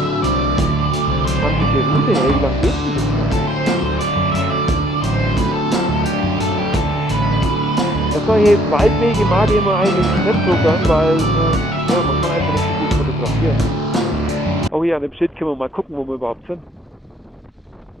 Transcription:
0.00 0.57 D3 medium
0.00 1.25 F#3 medium
0.00 0.92 A3 medium
0.00 0.22 D4 medium
0.00 0.18 E5 medium
0.22 0.54 C2 medium
0.22 1.61 D4 medium
0.22 1.28 D5 loud
0.22 closed hi-hat medium
0.57 0.89 D2 medium
0.57 2.28 D3 medium
0.57 kick loud
0.57 closed hi-hat loud
0.92 2.63 A3 medium
0.92 closed hi-hat medium
1.07 1.39 C2 medium
1.25 1.94 F#3 medium
1.25 1.57 C5 medium
1.25 closed hi-hat medium
1.42 1.73 A1 medium
1.60 2.29 D4 medium
1.60 2.33 D5 medium
1.60 high tom medium
1.93 2.09 D3 loud
1.93 2.63 F#3 medium
1.93 mid tom medium
2.13 snare medium
2.27 2.58 C2 medium
2.27 2.63 D4 medium
2.27 floor tom medium
2.63 2.78 D2 medium
2.63 4.68 D3 medium
2.63 kick loud
2.63 crash loud
2.96 3.28 A1 medium
2.96 3.67 F#3 medium
2.96 closed hi-hat medium
3.31 4.33 A3 medium
3.31 3.47 A4 medium
3.31 kick medium
3.31 closed hi-hat medium
3.47 3.95 C5 loud
3.66 5.02 F#3 medium
3.66 snare loud
3.66 closed hi-hat medium
3.82 3.98 D2 medium
3.99 6.05 D4 medium
3.99 4.31 D5 medium
3.99 closed hi-hat medium
4.16 4.32 F#2 medium
4.31 4.50 F#2 medium
4.31 5.37 A3 medium
4.31 4.50 E5 loud
4.31 closed hi-hat medium
4.50 5.02 D5 loud
4.68 4.84 D2 medium
4.68 6.73 D3 medium
4.68 kick loud
4.68 closed hi-hat medium
5.01 5.33 A1 medium
5.01 5.70 F#3 medium
5.01 5.37 C5 medium
5.01 closed hi-hat medium
5.37 6.38 A3 medium
5.37 5.52 B4 medium
5.37 kick medium
5.37 closed hi-hat medium
5.53 6.03 A4 medium
5.71 7.07 F#3 medium
5.71 snare loud
5.71 closed hi-hat loud
5.89 6.04 D2 medium
6.04 8.11 D4 medium
6.04 6.40 G4 medium
6.04 closed hi-hat medium
6.23 6.38 F#2 medium
6.38 6.55 F#2 medium
6.38 7.42 A3 medium
6.38 6.58 A4 medium
6.38 closed hi-hat medium
6.58 6.75 G4 medium
6.74 6.90 D2 medium
6.74 8.78 D3 medium
6.74 7.10 A4 medium
6.74 kick loud
6.74 closed hi-hat medium
7.08 7.40 A1 medium
7.08 7.77 F#3 medium
7.08 8.08 B4 medium
7.08 closed hi-hat medium
7.42 8.44 A3 medium
7.42 kick medium
7.42 closed hi-hat medium
7.77 9.13 F#3 medium
7.77 snare loud
7.77 closed hi-hat medium
7.95 8.10 D2 medium
8.11 10.16 D4 medium
8.11 closed hi-hat medium
8.29 8.44 F#2 medium
8.44 8.61 F#2 loud
8.44 9.48 A3 medium
8.44 closed hi-hat medium
8.78 8.95 D2 medium
8.78 10.85 D3 medium
8.78 9.14 A4 medium
8.78 kick loud
8.78 closed hi-hat medium
9.13 9.45 A1 medium
9.13 9.82 F#3 medium
9.13 9.31 B4 medium
9.13 closed hi-hat medium
9.31 9.47 C5 medium
9.47 10.50 A3 medium
9.47 9.82 D5 medium
9.47 kick medium
9.47 closed hi-hat medium
9.82 11.19 F#3 medium
9.82 10.17 E5 medium
9.82 snare medium
9.99 10.15 D2 medium
9.99 snare medium
10.13 12.22 D4 medium
10.13 10.33 F#5 medium
10.17 high tom medium
10.33 10.49 F#2 medium
10.33 10.49 G5 medium
10.33 mid tom medium
10.50 10.66 F#2 medium
10.50 11.54 A3 medium
10.50 10.82 F#5 medium
10.50 mid tom loud
10.69 floor tom medium
10.83 11.01 D2 medium
10.83 12.91 D3 medium
10.83 11.18 E5 loud
10.83 kick loud
10.83 closed hi-hat medium
11.19 11.50 A1 medium
11.19 11.87 F#3 medium
11.19 11.54 D5 medium
11.19 closed hi-hat medium
11.53 12.56 A3 medium
11.53 11.72 F#5 medium
11.53 kick medium
11.53 closed hi-hat medium
11.72 11.89 E5 medium
11.88 13.25 F#3 medium
11.88 12.24 D5 medium
11.88 snare loud
11.88 closed hi-hat medium
12.04 12.20 D2 medium
12.22 14.27 D4 medium
12.22 12.38 C5 medium
12.22 closed hi-hat medium
12.40 12.55 F#2 medium
12.40 12.57 B4 medium
12.55 12.72 F#2 medium
12.55 13.59 A3 medium
12.55 12.91 A4 medium
12.55 closed hi-hat medium
12.91 13.07 D2 medium
12.91 14.68 D3 medium
12.91 kick loud
12.91 closed hi-hat medium
13.25 13.57 A1 medium
13.25 13.93 F#3 medium
13.25 closed hi-hat medium
13.59 14.63 A3 medium
13.59 kick medium
13.59 closed hi-hat medium
13.93 14.68 F#3 medium
13.93 snare loud
13.93 closed hi-hat medium
14.12 14.27 D2 medium
14.28 14.68 D4 medium
14.28 closed hi-hat medium
14.46 14.61 F#2 medium
14.63 14.68 F#2 medium
14.63 14.68 A3 medium
14.63 closed hi-hat medium

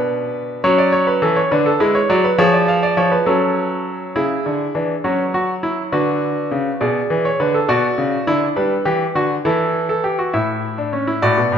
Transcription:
0.00 0.61 B2 medium
0.00 0.61 D4 medium
0.00 0.61 B4 medium
0.64 1.20 F#3 medium
0.64 1.49 C#4 medium
0.64 0.78 C#5 medium
0.78 0.92 D5 medium
0.92 1.07 C#5 medium
1.07 1.21 B4 medium
1.22 1.40 E3 medium
1.22 1.36 A4 medium
1.36 1.51 C#5 medium
1.51 1.70 D3 medium
1.51 1.70 D4 medium
1.51 1.66 B4 medium
1.66 1.80 A4 medium
1.80 1.99 G#3 medium
1.80 1.98 E4 medium
1.80 1.94 B4 medium
1.95 2.09 C#5 medium
2.09 2.28 F#3 medium
2.09 2.28 F#4 medium
2.09 2.24 D5 medium
2.24 2.38 B4 medium
2.38 2.96 F3 loud
2.38 3.24 G#4 medium
2.38 2.53 C#5 medium
2.53 2.68 D5 medium
2.68 2.83 F5 medium
2.83 2.97 D5 medium
2.97 3.16 F3 medium
2.97 3.12 C#5 medium
3.12 3.26 B4 medium
3.26 4.13 F#3 medium
3.26 4.13 C#4 medium
3.26 4.13 A4 medium
4.16 4.34 C#3 medium
4.16 4.73 E4 medium
4.16 5.02 G#4 medium
4.46 4.64 D3 medium
4.75 4.93 E3 medium
4.75 4.93 D4 medium
5.04 5.90 F#3 medium
5.04 5.23 C#4 medium
5.04 5.33 F#4 medium
5.34 5.52 F#4 medium
5.63 5.81 E4 medium
5.92 6.50 D3 medium
5.92 6.78 F#4 medium
5.92 6.78 B4 medium
6.51 6.70 C#3 medium
6.81 6.99 B2 medium
6.81 7.66 G#4 medium
6.81 7.23 D5 medium
7.10 7.28 E3 medium
7.25 7.39 C#5 medium
7.40 7.58 D3 medium
7.40 7.54 B4 medium
7.54 7.68 A4 medium
7.69 7.87 B2 medium
7.69 8.26 F#4 medium
7.69 8.54 D5 medium
7.98 8.16 C#3 medium
8.27 8.46 D3 medium
8.27 8.46 E4 medium
8.56 8.75 G3 medium
8.56 8.75 D4 medium
8.56 9.43 B4 medium
8.85 9.04 E3 medium
8.85 9.04 G4 medium
9.15 9.34 D3 medium
9.15 9.34 F#4 medium
9.45 10.32 E3 medium
9.45 9.88 E4 medium
9.45 9.88 A4 medium
9.89 10.04 A4 medium
10.04 10.19 G4 medium
10.19 10.34 F#4 medium
10.33 11.21 A2 medium
10.33 10.77 E4 medium
10.33 11.20 E5 medium
10.78 10.93 D4 medium
10.93 11.08 C#4 medium
11.07 11.22 E4 medium
11.22 11.37 A2 medium
11.22 11.57 F#4 medium
11.22 11.57 D5 medium
11.38 11.52 B2 medium
11.52 11.57 A2 medium

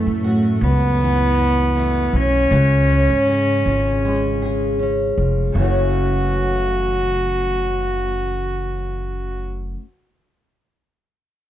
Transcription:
0.00 2.53 F#2 medium
0.00 0.27 E3 medium
0.00 0.65 A3 medium
0.00 1.75 A3 medium
0.00 0.63 C#4 medium
0.00 0.24 F#4 medium
0.07 0.58 A2 medium
0.24 1.37 F#4 medium
0.61 2.09 C#2 medium
0.61 2.17 B3 medium
0.61 2.14 C#4 soft
1.01 2.61 E3 medium
1.38 2.60 F#4 medium
1.76 2.60 A3 medium
2.13 2.49 B1 medium
2.13 2.90 C#4 soft
2.13 4.81 C#4 loud
2.51 3.06 C#2 medium
2.51 5.53 C#3 medium
2.90 4.79 C#4 soft
3.10 3.61 G#2 medium
3.27 4.41 G#4 medium
3.66 5.14 G#1 medium
3.66 5.17 F4 soft
4.04 5.57 G#3 medium
4.42 5.62 G#4 soft
4.79 5.59 C#4 soft
5.18 5.53 F1 medium
5.18 5.60 F4 soft
5.52 9.74 F#1 medium
5.52 9.75 F#2 medium
5.52 9.77 C#3 medium
5.57 9.80 E3 medium
5.57 9.82 A3 medium
5.57 9.83 C#4 medium
5.57 9.38 F#4 medium
5.62 9.85 F#4 medium

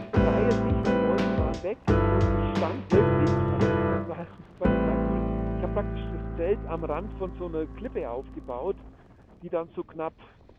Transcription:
0.13 1.35 A1 medium
0.13 0.79 A2 loud
0.13 0.79 G3 medium
0.13 0.79 C4 medium
0.13 0.80 B4 medium
0.13 kick loud
0.13 open hi-hat soft
0.51 closed hi-hat loud
0.70 kick medium
0.84 1.48 A2 medium
0.84 1.49 G3 medium
0.84 1.49 C4 medium
0.84 1.50 B4 loud
0.84 closed hi-hat medium
1.18 snare loud
1.18 clap medium
1.18 closed hi-hat loud
1.38 kick loud
1.54 closed hi-hat medium
1.87 2.44 G1 loud
1.87 2.68 G2 medium
1.87 2.69 F3 medium
1.87 2.69 E4 medium
1.87 2.69 A4 medium
1.87 2.70 B4 loud
1.87 kick loud
1.87 closed hi-hat medium
2.21 kick medium
2.21 closed hi-hat medium
2.56 snare loud
2.56 clap medium
2.56 closed hi-hat medium
2.90 3.91 F1 medium
2.90 3.56 G2 medium
2.90 3.56 F3 medium
2.90 3.56 E4 medium
2.90 3.57 A4 medium
2.90 3.57 B4 medium
2.90 closed hi-hat medium
3.27 closed hi-hat medium
3.59 3.94 G2 medium
3.59 3.95 F3 medium
3.59 3.95 E4 medium
3.59 3.95 A4 medium
3.59 3.96 B4 loud
3.59 closed hi-hat medium
4.64 8.86 A1 loud
4.64 8.86 A2 medium
4.64 8.86 G3 medium
4.64 8.86 C4 medium
4.64 8.86 B4 medium

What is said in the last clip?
freie Sicht, die Wolken waren weg und ich stand wirklich, also das war, das war total cool. Ich habe praktisch das Zelt am Rand von so einer Klippe aufgebaut, die dann so knapp,